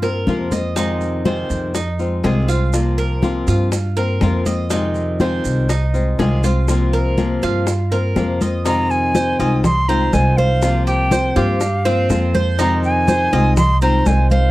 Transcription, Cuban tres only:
0.03 0.50 A#4 medium
0.52 0.76 D#5 medium
0.76 1.24 D#4 medium
1.26 1.74 C5 medium
1.75 2.23 D#4 medium
2.24 2.48 G#4 medium
2.48 2.97 F4 medium
2.98 3.46 A#4 medium
3.48 3.96 F4 medium
3.97 4.45 A#4 medium
4.46 4.70 D#5 medium
4.71 5.19 D#4 medium
5.21 5.68 C5 medium
5.70 6.18 D#4 medium
6.19 6.43 G#4 medium
6.44 6.92 F4 medium
6.93 7.41 A#4 medium
7.43 7.91 F4 medium
7.92 8.40 A#4 medium
8.41 8.65 D#5 medium
8.66 9.14 D#4 medium
9.15 9.39 C5 medium
9.40 9.87 D#5 medium
9.89 10.37 C5 medium
10.38 10.86 C5 medium
10.87 11.11 G4 medium
11.12 11.36 C5 medium
11.36 11.84 G4 medium
11.85 12.33 C4 medium
12.35 12.58 C5 medium
12.59 13.07 D#4 medium
13.08 13.32 C5 medium
13.33 13.80 D#5 medium
13.82 14.30 C5 medium
14.31 14.50 C5 medium

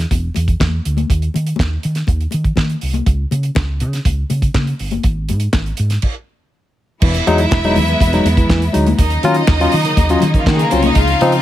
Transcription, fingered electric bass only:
0.11 0.28 E1 loud
0.36 0.53 E2 medium
0.61 0.78 E2 medium
0.86 1.03 D2 medium
1.10 1.27 D#2 loud
1.35 1.52 D#3 loud
1.59 1.76 D#2 loud
1.85 2.02 D#3 loud
2.08 2.25 D#2 loud
2.34 2.51 D#3 medium
2.57 2.75 D#3 loud
2.83 3.00 C2 medium
3.07 3.24 C#2 loud
3.32 3.49 C#3 loud
3.56 3.83 C#2 medium
3.81 3.98 C#3 loud
4.05 4.23 C#2 loud
4.30 4.48 C#3 medium
4.55 4.72 C#3 loud
4.80 4.97 G1 medium
5.04 5.31 G#1 loud
5.29 5.47 G#2 medium
5.54 5.71 G#1 loud
5.79 5.96 G#2 medium
7.02 7.19 E1 loud
7.27 7.44 E2 loud
7.52 7.77 E1 loud
7.76 7.93 E2 loud
8.01 8.18 E1 loud
8.25 8.42 E2 loud
8.50 8.67 E2 loud
8.75 8.92 D2 loud
8.99 9.16 D#2 loud
9.23 9.41 D#3 loud
9.48 9.65 D#2 loud
9.73 9.90 D#3 loud
9.97 10.15 D#2 loud
10.22 10.39 D#3 medium
10.47 10.64 D#3 loud
10.72 10.89 C2 medium
10.96 11.13 C#2 loud
11.21 11.38 C#3 loud

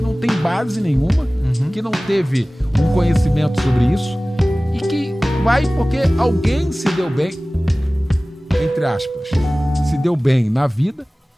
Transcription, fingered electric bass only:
0.95 1.09 A1 medium
1.10 1.46 B1 medium
2.60 2.73 G#1 medium
2.76 3.32 A1 medium
3.58 3.93 C#2 medium
4.39 4.74 E2 medium
5.22 5.92 C2 medium
6.05 6.39 E2 loud
6.45 6.67 D2 medium
7.54 7.67 E2 medium
7.68 8.03 C#2 loud
9.33 9.90 D2 medium

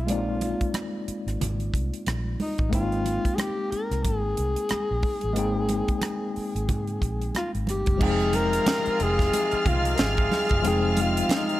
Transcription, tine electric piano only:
0.07 2.68 G#3 medium
0.07 2.68 A#3 medium
0.07 2.69 C4 medium
0.07 2.69 D5 medium
0.12 0.18 D#4 medium
0.18 2.73 F4 medium
2.69 5.31 G#3 medium
2.69 5.32 A#3 medium
2.69 5.33 C4 medium
2.74 5.34 D#4 medium
2.74 5.34 G5 medium
5.33 7.95 G#3 medium
5.33 7.96 A#3 medium
5.33 7.97 C4 medium
5.37 7.97 D#4 medium
5.37 7.98 G5 medium
7.97 10.59 F3 medium
7.97 10.60 G#3 medium
7.97 10.60 C4 medium
8.01 10.61 D#4 medium
8.01 10.62 G5 medium
10.62 11.59 F3 medium
10.62 11.59 G#3 medium
10.62 11.59 C4 medium
10.66 11.59 D#4 medium
10.66 11.59 G5 medium

